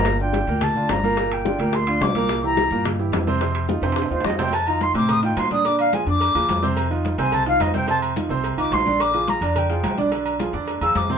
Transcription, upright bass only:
X:1
M:4/4
L:1/8
Q:1/4=215
K:Gm
V:1 name="Upright bass" clef=bass
G,,,3 D,,3 G,,,2- | G,,,3 D,,3 C,,2- | C,,3 G,,3 F,,2- | F,,3 F,,2 E,, F,,2- |
F,,3 A,,3 B,,2- | B,,3 F,,2 E,, F,,2- | F,,3 C,,3 F,,2- | F,,3 C,,2 C,, B,,,2- |
B,,,3 F,,3 =B,,,2- | =B,,,3 F,,2 =E,, F,,2 |]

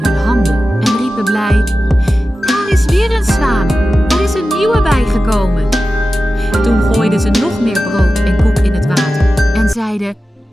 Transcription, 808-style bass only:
X:1
M:4/4
L:1/16
Q:"Swing 16ths" 1/4=74
K:Bbmix
V:1 name="808-style bass" clef=bass
B,,,3 B,, z3 B,,,2 B,,,2 z2 B,,,3 | F,,,2 C,,3 z2 F,,,8- F,,, | B,,,2 F, B,,, z3 B,,,2 B,,,2 D,2 B,,,3 |]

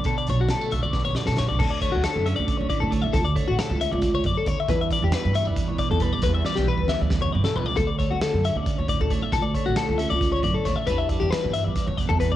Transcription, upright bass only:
X:1
M:7/8
L:1/16
Q:1/4=136
K:D
V:1 name="Upright bass" clef=bass
z2 B,,,2 z2 B,,, B,,,2 B,,, z B,, B,,, B,,, | D,,3 D,, z F,,2 D,, z D,,2 D,,2 D, | D,,2 z A,,, z C,,2 C,,3 F,, z _E,, z | E,,3 E,, z G,,2 E,, z E,,2 E,,2 E, |
E,,2 z B,,, z D,,2 D,,3 G,, z C,, z | D,,3 D,, z F,,2 D,, z D,,2 D,,2 D, | D,,2 z A,,, z C,,2 C,,3 F,, z _E,, z | E,,3 E,, z G,,2 E,, z E,,2 E,,2 z |]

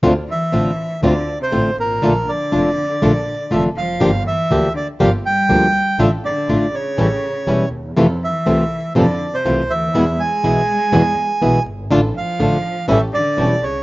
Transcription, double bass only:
X:1
M:4/4
L:1/8
Q:1/4=122
K:Dm
V:1 name="Double bass" clef=bass
D,, z A,,, z D,, z A,,, ^G,,, | B,,, z F,,, z B,,, z F,,, F,,, | G,,, z D,, z G,,, z D,, z | A,,, z A,,, z A,,, z E,,, _E,, |
F,, z C,, z F,, z C,, D,, | E,, z =B,,, z E,, z B,,, G,,, | A,,, z A,,, z A,,, z E,,, C,, |]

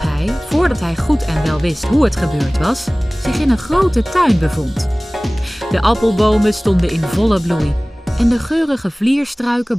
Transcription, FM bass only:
X:1
M:4/4
L:1/16
Q:"Swing 16ths" 1/4=127
K:Ebdor
V:1 name="FM bass" clef=bass
z2 E,,, z2 E,, z2 A,,,3 A,,, z3 D,,- | D,,2 D,, z2 D,, z2 G,,,3 G,,, z3 E,,, | z16 | z16 |
E,,, z3 E,,,2 z8 z2 |]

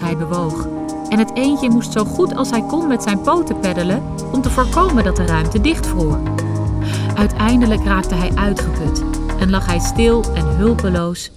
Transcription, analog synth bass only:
X:1
M:4/4
L:1/16
Q:"Swing 16ths" 1/4=109
K:G#m
V:1 name="Analog synth bass" clef=bass
z16 | z16 | G,,,6- G,,, z G,,,2 F,,,2 z G,,3- | G,,3 z G,,,4- G,,, z D,,,3 z B,,, z |
D,,,6- D,,, z D,,,2 C,,2 z D,,3 |]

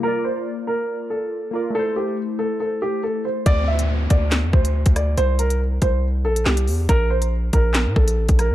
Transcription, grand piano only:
X:1
M:4/4
L:1/8
Q:1/4=140
K:Cmix
V:1 name="Grand piano"
B c z B2 A2 B | A G z A A G A c | d e z d2 c2 d | c B z c z A G2 |
B c z B2 A2 B |]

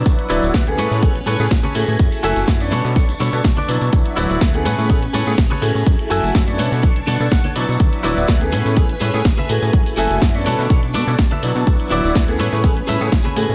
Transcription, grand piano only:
X:1
M:4/4
L:1/16
Q:1/4=124
K:A
V:1 name="Grand piano"
[F,B,DE]2 [F,B,DE]3 [A,B,CG]3 [A,B,CG] z2 [A,B,CG] z2 [A,EFG]2- | [A,EFG]2 [A,EFg]3 [B,CDA]3 [B,CDA] z2 [B,CDA] z2 [F,B,DE]2- | [F,B,DE]2 [F,B,DE]3 [A,B,CG]3 [A,B,CG] z2 [A,B,CG] z2 [A,EFG]2- | [A,EFG]2 [A,EFg]3 [B,CDA]3 [B,CDA] z2 [B,CDA] z2 [F,B,DE]2- |
[F,B,DE]2 [F,B,DE]3 [A,B,CG]3 [A,B,CG] z2 [A,B,CG] z2 [A,EFG]2- | [A,EFG]2 [A,EFg]3 [B,CDA]3 [B,CDA] z2 [B,CDA] z2 [F,B,DE]2- | [F,B,DE]2 [F,B,DE]3 [A,B,CG]3 [A,B,CG] z2 [A,B,CG] z2 [A,EFG]2 |]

